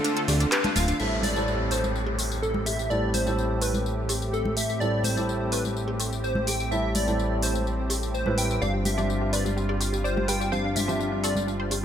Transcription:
Already playing: D3 A3 C4 D4 F4 A4 C5
0.04 D4, closed hi-hat, ride, tambourine
0.17 A4, closed hi-hat
0.28 D2 D4, snare, open hi-hat, ride, tambourine, cowbell, high woodblock
0.40 D4, snare, closed hi-hat, tambourine
0.52 G4 B4, clap, closed hi-hat, ride, tambourine
0.64 D4, snare, closed hi-hat, ride, high conga
0.75 D1 F4 F5, snare, open hi-hat, ride, tambourine
0.88 D4, closed hi-hat, ride, tambourine
1.00 A1 A2 G3 A3 C4 E4 G4 A4 E5, crash, tambourine, downlifter
1.23 D5, open hi-hat, tambourine, high conga
1.36 A2 G3 C4 E4 A4, tambourine
1.48 tambourine
1.71 C5, open hi-hat, tambourine, high woodblock
1.84 tambourine, high conga
1.96 tambourine
2.07 cowbell
2.18 open hi-hat, tambourine, high woodblock
2.32 tambourine
2.42 A4, tambourine
2.54 high conga
2.66 E5, open hi-hat, tambourine, cowbell
2.79 tambourine
2.90 A2 G3 C4 E4 A4 D5, tambourine
3.14 C5, open hi-hat, tambourine, high conga
3.26 A2 G3 C4 E4 A4, tambourine
3.38 tambourine
3.62 B4, open hi-hat, tambourine, high woodblock
3.74 tambourine, high conga
3.86 tambourine
4.09 open hi-hat, tambourine, cowbell, high woodblock
4.22 tambourine
4.33 A4, tambourine
4.45 high conga
4.57 E5, open hi-hat, tambourine
4.70 tambourine
4.80 A2 G3 C4 E4 A4 D5, tambourine
5.04 C5, open hi-hat, tambourine, high conga
5.17 A2 G3 C4 E4 A4, tambourine
5.29 tambourine
5.52 B4, open hi-hat, tambourine, high woodblock
5.65 tambourine, high conga
5.77 tambourine
5.88 cowbell
6.00 open hi-hat, tambourine, high woodblock
6.13 tambourine
6.24 C5, tambourine
6.35 high conga
6.47 G5, open hi-hat, tambourine, cowbell
6.60 tambourine
6.71 A2 G3 C4 E4 A4 E5, tambourine
6.95 D5, open hi-hat, tambourine, high conga
7.07 A2 G3 C4 E4 A4, tambourine
7.19 tambourine
7.42 C5, open hi-hat, tambourine, high woodblock
7.55 tambourine, high conga
7.67 tambourine
7.90 open hi-hat, tambourine, cowbell, high woodblock
8.03 tambourine
8.14 C5, tambourine
8.26 A2 G3 C4 E4 B4, high conga
8.38 G5, open hi-hat, tambourine
8.51 tambourine
8.62 G1 G2 F3 G3 C4 D4 F4 G4 D5 F5, tambourine
8.74 G4
8.85 G4 E5, open hi-hat, tambourine, high conga
8.98 G2 F3 C4 D4 G4 D5, tambourine
9.09 G4, tambourine
9.21 G4
9.33 B4 D5, open hi-hat, tambourine, high woodblock
9.45 G4, tambourine, high conga
9.57 G4, tambourine
9.69 D5, cowbell
9.80 G4, open hi-hat, tambourine, high woodblock
9.93 G4, tambourine
10.04 C5 D5, tambourine
10.17 G4, high conga
10.28 B4 G5, open hi-hat, tambourine, cowbell
10.40 G4, tambourine
10.52 G2 F3 C4 D4 G4 C5 F5, tambourine
10.64 D4
10.76 D4 E5, open hi-hat, tambourine, high conga
10.88 G2 F3 C4 D4 G4 C5, tambourine
11.00 D4, tambourine
11.12 D4
11.24 A4 D5, open hi-hat, tambourine, high woodblock
11.36 D4, tambourine, high conga
11.47 D4, tambourine
11.60 C5
11.71 D4, open hi-hat, tambourine, cowbell, high woodblock

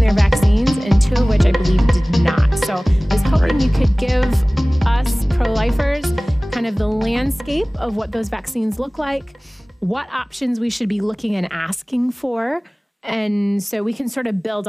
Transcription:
0.08 G3, shekere
0.18 D2, kick, shekere
0.32 G3, cross-stick, muted conga, low conga, shekere
0.43 G3, kick, shekere
0.56 G1, shekere
0.67 C4, muted conga, high conga, shekere
0.81 shekere
0.91 G1 G3, kick, high conga, shekere
1.07 muted conga
1.16 A#3, shekere
1.30 G1, shekere
1.40 F4, kick, muted conga, high conga, shekere
1.54 cross-stick
1.65 G1, high conga, shekere
1.79 A#3, low conga, shekere
1.89 kick, cross-stick, muted conga, shekere
2.04 shekere
2.13 D2 A#3, high conga, shekere
2.27 G3, cross-stick, muted conga, shekere
2.38 D3, kick, shekere
2.52 G1 G4, shekere
2.62 cross-stick, muted conga, shekere
2.76 shekere
2.86 G1, kick, high conga, shekere
3.01 muted conga, shekere
3.10 G3, shekere
3.25 G1 C4, high conga, low conga, shekere
3.35 kick, muted conga, high conga, shekere
3.49 A#3, cross-stick
3.60 G1, high conga, shekere
3.74 low conga, shekere
3.84 kick, muted conga, shekere
3.98 G3, shekere
4.08 G1, kick, shekere
4.22 G3, cross-stick, muted conga, low conga, shekere
4.33 G3, kick, shekere
4.47 D2, shekere
4.57 C4, muted conga, high conga, shekere
4.72 shekere
4.81 G1 G3, kick, high conga, shekere
4.96 muted conga
5.06 A#3, shekere
5.20 G1, shekere
5.30 F4, kick, muted conga, high conga, shekere
5.45 cross-stick
5.55 G1, high conga, shekere
5.69 A#3, low conga, shekere
5.79 kick, cross-stick, muted conga, shekere
5.94 shekere
6.03 D2 F4, high conga, shekere
6.18 G3, cross-stick, muted conga, shekere
6.28 D3, kick, shekere
6.42 G1 G4, shekere
6.52 cross-stick, muted conga, shekere
6.66 shekere
6.77 G1, kick, high conga, shekere
6.92 muted conga
7.01 G3, shekere
7.15 G1 C4, high conga, low conga, shekere
7.26 kick, muted conga, high conga, shekere
7.40 A#3, cross-stick
7.50 G1, high conga, shekere
7.64 low conga, shekere
7.74 kick, muted conga, shekere
7.89 G3, shekere
7.99 D2, kick, shekere
8.13 G3, cross-stick, muted conga, low conga, shekere
8.23 G3, kick, shekere
8.37 G1, shekere
8.47 C4, muted conga, high conga, shekere
8.62 shekere
8.71 G1 G3, kick, high conga, shekere
8.86 muted conga
8.96 A#3, shekere
9.11 G1, shekere
9.20 F4, kick, muted conga, high conga, shekere
9.35 cross-stick
9.45 G1, high conga, shekere
9.59 A#3, low conga, shekere
9.69 kick, cross-stick, muted conga, shekere
9.84 shekere
9.94 D2 F4, high conga, shekere
10.08 G3, cross-stick, muted conga, shekere
10.18 D3, kick, shekere
10.32 G1 G4, shekere
10.43 cross-stick, muted conga, shekere
10.56 shekere
10.67 G1, kick, high conga, shekere
10.81 muted conga, shekere
10.91 G3, shekere
11.05 G1 C4, high conga, low conga, shekere
11.16 kick, muted conga, high conga, shekere
11.30 A#3, cross-stick, shekere
11.40 G1, high conga, shekere
11.54 low conga, shekere
11.64 kick, muted conga, shekere
11.79 G3, shekere
11.89 D2, kick, shekere
12.03 D3, cross-stick, muted conga, low conga, shekere
12.14 D4, kick, shekere
12.28 G1, shekere
12.37 G3, cross-stick, muted conga, high conga, shekere
12.52 shekere

